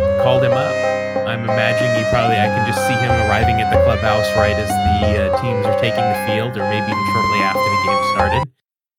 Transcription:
Already playing: tanpura C2 C3, violin C5
0.00 tanpura G2, violin C#5
0.19 tabla na
0.36 tabla ke
0.52 violin D#5, tabla na
0.57 tanpura C3
0.83 tabla na
1.16 tanpura C3, tabla tin
1.48 violin D#5, tabla na
1.75 tanpura C2
1.81 tabla te
1.96 tabla te
2.13 violin F#5, tabla ke
2.29 tabla te
2.33 tanpura G2
2.44 violin G#5, tabla tin
2.71 violin G#5
2.77 violin G5, tabla na
2.94 tanpura C3
3.09 violin G5, tabla na, tabla ge
3.42 violin F#5, tabla ge
3.52 tanpura C3
3.74 violin C#5, tabla tin, tabla ge
3.92 violin D5
4.03 violin D#5, tabla na
4.09 tanpura C2
4.38 tabla na, tabla ge
4.68 tanpura G2, violin F#5, tabla te
4.85 tabla ge
5.02 violin D#5, tabla tin, tabla ge
5.17 violin C#5
5.26 tanpura C3
5.33 violin C5, tabla na
5.50 violin B4
5.65 violin C#5, tabla na
5.83 tanpura C3, violin D#5
5.97 violin F#5, tabla na
6.14 violin G#5
6.29 tabla tin
6.43 tanpura C2
6.60 violin G#5, tabla na
6.92 violin C6, tabla te
6.99 tanpura G2
7.08 tabla te
7.24 tabla ke
7.40 tabla te
7.55 tanpura C3, violin C6, tabla tin
7.88 violin C#6, tabla na
8.16 tanpura C3, violin B5, tabla na, tabla ge

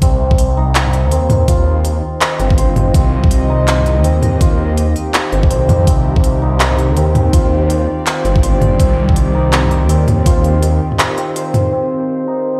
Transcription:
0.02 detuned saw bass C2, synth drone D#3, santur C4, kick, closed hi-hat
0.31 kick
0.38 synth drone C4, closed hi-hat
0.57 santur D#4
0.70 synth drone G4
0.75 clap, closed hi-hat
0.86 mid tom
0.93 closed hi-hat
1.04 detuned saw bass D#2
1.11 santur C4, closed hi-hat
1.30 closed hi-hat, mid tom
1.47 santur F4, synth drone D#5, kick, closed hi-hat
1.85 closed hi-hat
2.21 clap, closed hi-hat
2.40 detuned saw bass G1, santur C4, closed hi-hat
2.50 kick
2.58 detuned saw bass G1, santur C5, closed hi-hat
2.76 closed hi-hat, mid tom
2.94 detuned saw bass C2, santur C4, kick, closed hi-hat
3.24 kick
3.31 closed hi-hat
3.50 santur D#4
3.68 clap, closed hi-hat
3.79 mid tom
3.86 closed hi-hat
3.97 detuned saw bass D#2
4.04 santur C4, closed hi-hat
4.23 closed hi-hat, mid tom
4.41 santur F4, kick, closed hi-hat
4.78 closed hi-hat
4.96 closed hi-hat
5.14 clap, closed hi-hat
5.32 detuned saw bass G1, santur C4, closed hi-hat
5.43 kick
5.51 detuned saw bass C2, santur C5, closed hi-hat
5.69 detuned saw bass F2, closed hi-hat, mid tom
5.87 detuned saw bass C2, santur C4, kick, closed hi-hat
6.16 kick
6.24 closed hi-hat
6.42 santur D#4
6.60 clap, closed hi-hat
6.71 synth drone D5, mid tom
6.78 closed hi-hat
6.90 detuned saw bass D#2
6.97 santur C4, closed hi-hat
7.15 closed hi-hat, mid tom
7.33 santur F4, kick, closed hi-hat
7.70 closed hi-hat
8.07 clap, closed hi-hat
8.25 detuned saw bass G1, santur C4, closed hi-hat
8.36 kick
8.43 detuned saw bass G1, santur C5, closed hi-hat
8.61 closed hi-hat, mid tom
8.79 detuned saw bass C2, santur C4, kick, closed hi-hat
9.09 kick
9.16 closed hi-hat
9.35 santur D#4
9.53 clap, closed hi-hat
9.64 mid tom
9.71 closed hi-hat
9.82 detuned saw bass D#2
9.89 santur C4, closed hi-hat
10.08 closed hi-hat, mid tom
10.26 santur F4, kick, closed hi-hat
10.44 closed hi-hat
10.63 closed hi-hat
10.92 mid tom
10.99 clap, closed hi-hat
11.18 santur C4, closed hi-hat
11.36 santur C5, closed hi-hat
11.54 closed hi-hat, mid tom
11.73 santur C4
12.28 santur D#4

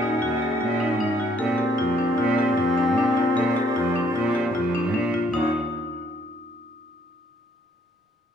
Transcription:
Already playing: cello A#2, clarinet C#4, flute section D#4 D#5 F#5
0.02 marimba D#4
0.22 cello D#2, marimba F#4
0.42 marimba G#4
0.61 cello A#2, marimba F#4
0.80 marimba D#4
1.00 cello G#2, marimba D#4
1.20 marimba F#4
1.39 cello A#2, clarinet C4, flute section D4 A#4 C5, marimba A4
1.58 marimba G4
1.78 cello F2, marimba F4
1.98 marimba D4
2.18 cello A#2, marimba F4
2.38 marimba G4
2.57 cello F2, marimba F4
2.78 marimba D4
2.97 cello A#2, marimba D4
3.17 marimba F4
3.36 cello A#2, marimba A4
3.57 marimba G4
3.76 cello F2, marimba F4
3.96 marimba D4
4.16 cello A#2, marimba F4
4.35 marimba G4
4.55 cello F2, marimba F4
4.75 marimba D4
4.94 cello A#2, marimba D4
5.14 marimba F4
5.32 cello D#2, clarinet A#3, flute section D#4 C#5 F#5, marimba D#4, glockenspiel D#6

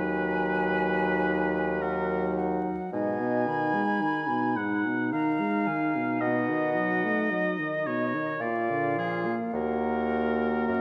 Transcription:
Already playing: bassoon D#2, french horn F#3, clarinet D#4, oboe B4, flute G#5
1.81 french horn F#3, clarinet D#4, oboe A#4, flute F#5
2.36 flute F#5
2.92 french horn G#2, bassoon B2, clarinet D#4, flute D#5, oboe G#5
3.20 french horn B2
3.46 french horn D#3, flute B5
3.74 french horn G#3
4.01 french horn D#3
4.29 french horn B2
4.57 french horn G#2, oboe F#5
4.86 french horn B2
5.13 french horn D#3, oboe F5, flute A#5
5.40 french horn G#3
5.67 french horn D#3, flute G#5
5.96 french horn B2
6.21 bassoon B2, french horn B2, oboe D#5, flute F#5
6.49 french horn D#3
6.77 french horn F#3
7.04 french horn A3
7.30 french horn F#3, flute D#5
7.59 french horn D#3
7.86 french horn B2, oboe C#5
8.15 french horn D#3
8.40 bassoon A#2, french horn A#2, clarinet F4, oboe D5, flute F5
8.70 french horn D3
8.98 french horn F3, oboe G#4
9.26 french horn A#3
9.53 bassoon D#2, french horn A#3, clarinet F#4, oboe A#4, flute F#5
10.68 bassoon F#2, flute F#5

